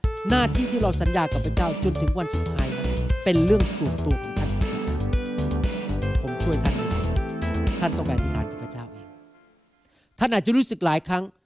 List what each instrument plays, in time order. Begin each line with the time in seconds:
0.04 alto saxophone A4, kick, closed hi-hat
0.17 closed hi-hat
0.30 analog synth bass D2, snare, open hi-hat
0.42 analog synth bass D2, closed hi-hat
0.55 alto saxophone B4, kick, snare, closed hi-hat
0.68 closed hi-hat
0.81 analog synth bass A1, open hi-hat
0.93 analog synth bass D2, closed hi-hat
1.06 alto saxophone C5, kick, closed hi-hat
1.19 closed hi-hat
1.31 analog synth bass A1, open hi-hat
1.44 analog synth bass A1, closed hi-hat
1.57 alto saxophone D5, kick, snare, closed hi-hat
1.70 closed hi-hat
1.82 analog synth bass D2, open hi-hat
1.95 analog synth bass D2, alto saxophone D5, closed hi-hat
2.08 kick, closed hi-hat
2.20 alto saxophone A4, closed hi-hat
2.33 analog synth bass E2, open hi-hat
2.46 analog synth bass E2, closed hi-hat
2.59 kick, snare, closed hi-hat
2.71 alto saxophone B4, closed hi-hat
2.84 analog synth bass B1, snare, open hi-hat
2.97 analog synth bass B1, closed hi-hat
3.10 alto saxophone C5, kick, closed hi-hat
3.22 closed hi-hat
3.35 analog synth bass B1, alto saxophone D5, open hi-hat
3.48 analog synth bass B1, closed hi-hat
3.60 kick, snare, closed hi-hat
3.73 closed hi-hat
3.86 analog synth bass E2, open hi-hat
3.98 analog synth bass E2, closed hi-hat
4.11 analog synth pad D3 G3 B3 G4, alto saxophone G4, kick, closed hi-hat
4.24 closed hi-hat
4.37 analog synth bass G1, snare, open hi-hat
4.49 analog synth bass G1, closed hi-hat
4.61 alto saxophone A4, kick, snare, closed hi-hat
4.75 closed hi-hat
4.87 analog synth bass D2, open hi-hat
5.00 analog synth bass G1, closed hi-hat
5.13 alto saxophone B4, kick, closed hi-hat
5.26 closed hi-hat
5.38 analog synth bass D2, open hi-hat
5.51 analog synth bass D2, closed hi-hat
5.64 alto saxophone B4, kick, snare, closed hi-hat
5.77 closed hi-hat
5.89 analog synth bass G1, open hi-hat
6.02 analog synth bass G1, alto saxophone C5, closed hi-hat
6.15 analog synth pad E3 A3 C4 A4, kick, closed hi-hat
6.27 alto saxophone G4, closed hi-hat
6.40 analog synth bass A1, open hi-hat
6.53 analog synth bass A1, closed hi-hat
6.65 kick, snare, closed hi-hat
6.78 alto saxophone A4, closed hi-hat
6.91 analog synth bass E1, snare, open hi-hat
7.04 analog synth bass E1, closed hi-hat
7.16 alto saxophone G4, kick, closed hi-hat
7.29 closed hi-hat
7.42 analog synth bass E2, alto saxophone E4, open hi-hat
7.54 analog synth bass E2, closed hi-hat
7.67 kick, snare, closed hi-hat
7.80 closed hi-hat
7.93 analog synth bass E2, open hi-hat
8.05 analog synth bass E2, closed hi-hat
8.18 analog synth bass D2, analog synth pad F3 A3 D4 A4, alto saxophone F4, kick, floor tom, ride bell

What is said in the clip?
หน้าที่ที่เราสัญญากับพระเจ้าจนถึงวันสุดท้ายนั้นเป็นเรื่องส่วนตัวของท่านกับพระเจ้าผมช่วยท่านไม่ได้ท่านต้องไปอธิษฐานกับพระเจ้าเองท่านอาจจะรู้สึกหลายครั้ง